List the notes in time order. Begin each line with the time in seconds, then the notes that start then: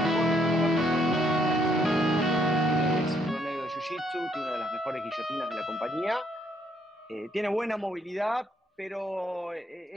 0.04 E3 G#3 B3 E4
0.76 G#3 B3 E4 F#4
1.12 D#3 F#3 A#3 D#4 F#4
1.46 F#3 A#3 D#4
1.83 D#3 F#3 A#3 D#4 G#4
2.18 D#3 F#3 A#3 D#4
2.22 F#4
2.90 F#3 A#3 D#4
3.28 C#5
3.98 F#5
4.34 E5
5.12 D#5
5.51 E5